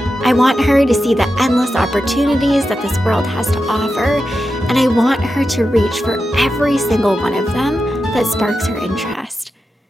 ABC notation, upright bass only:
X:1
M:4/4
L:1/8
Q:"Swing" 1/4=210
K:B
V:1 name="Upright bass" clef=bass
G,,, z3 D,,4 | F,,, z3 C,,4 | B,,, z3 F,,4 | E,, z3 B,,,4 |
B,,, z3 F,,4 | [K:E] E,, z3 B,,,4 | E,, z3 B,,,4 | A,,, z3 E,,4 |]